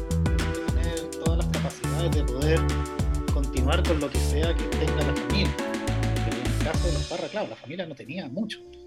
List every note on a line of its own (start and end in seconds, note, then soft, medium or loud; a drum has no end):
0.00 0.13 E4 medium
0.00 0.13 G4 medium
0.00 0.13 B4 loud
0.10 0.50 E2 loud
0.10 closed hi-hat medium
0.26 0.37 E4 medium
0.26 0.37 G4 medium
0.26 0.37 B4 loud
0.26 kick loud
0.26 closed hi-hat medium
0.39 1.36 E4 medium
0.39 1.36 G4 medium
0.39 1.36 B4 loud
0.39 snare medium
0.39 clap loud
0.39 closed hi-hat loud
0.55 closed hi-hat medium
0.68 0.88 E2 loud
0.68 kick loud
0.68 closed hi-hat medium
0.84 closed hi-hat medium
0.97 closed hi-hat medium
1.13 closed hi-hat medium
1.26 1.66 E2 loud
1.26 kick loud
1.26 closed hi-hat medium
1.41 closed hi-hat medium
1.55 snare loud
1.55 clap loud
1.55 closed hi-hat loud
1.70 closed hi-hat medium
1.84 2.23 D2 loud
1.84 2.44 D4 loud
1.84 2.44 F#4 medium
1.84 2.44 A4 loud
1.84 open hi-hat medium
1.99 closed hi-hat medium
2.13 kick loud
2.13 closed hi-hat loud
2.28 closed hi-hat medium
2.41 2.81 D2 loud
2.41 closed hi-hat medium
2.57 2.68 D4 medium
2.57 2.68 F#4 medium
2.57 2.68 A4 loud
2.57 closed hi-hat medium
2.70 3.67 D4 loud
2.70 3.67 F#4 medium
2.70 3.67 A4 loud
2.70 snare medium
2.70 clap loud
2.70 closed hi-hat loud
2.86 closed hi-hat medium
2.99 3.19 D2 loud
2.99 kick medium
2.99 closed hi-hat medium
3.15 closed hi-hat medium
3.28 kick loud
3.28 closed hi-hat medium
3.44 closed hi-hat soft
3.57 3.96 D2 medium
3.57 closed hi-hat medium
3.72 closed hi-hat medium
3.86 snare loud
3.86 clap loud
3.86 closed hi-hat loud
4.01 closed hi-hat medium
4.14 4.54 D2 loud
4.14 open hi-hat medium
4.30 closed hi-hat medium
4.43 4.80 D4 loud
4.43 4.80 F#4 medium
4.43 4.80 B4 loud
4.43 kick loud
4.43 snare medium
4.43 closed hi-hat loud
4.59 snare medium
4.59 closed hi-hat medium
4.72 5.12 D2 loud
4.72 snare medium
4.72 closed hi-hat medium
4.87 4.99 D4 medium
4.87 4.99 F#4 medium
4.87 4.99 B4 loud
4.87 snare medium
4.87 closed hi-hat medium
5.01 5.59 D4 loud
5.01 5.58 F#4 medium
5.01 5.59 B4 loud
5.01 snare medium
5.01 closed hi-hat loud
5.16 snare medium
5.16 closed hi-hat medium
5.30 5.50 D2 medium
5.30 5.57 B5 medium
5.30 snare medium
5.30 closed hi-hat medium
5.45 snare medium
5.45 closed hi-hat medium
5.58 6.55 A3 loud
5.58 6.56 C#4 medium
5.58 6.56 E4 medium
5.58 6.56 F#4 medium
5.58 6.56 C#5 loud
5.58 5.85 A5 medium
5.58 snare loud
5.58 closed hi-hat medium
5.74 snare medium
5.74 closed hi-hat soft
5.87 6.27 A1 loud
5.87 6.14 F#5 medium
5.87 snare loud
5.87 closed hi-hat medium
6.03 snare medium
6.03 closed hi-hat medium
6.16 6.43 F#5 medium
6.16 snare loud
6.16 closed hi-hat loud
6.32 snare loud
6.32 closed hi-hat medium
6.45 6.65 A1 loud
6.45 6.72 E5 medium
6.45 snare loud
6.45 open hi-hat medium
6.60 snare loud
6.60 closed hi-hat medium
6.74 7.01 D2 loud
6.74 7.01 A3 medium
6.74 7.01 D4 medium
6.74 7.01 F#4 medium
6.74 7.01 D5 medium
6.74 kick loud
6.74 crash medium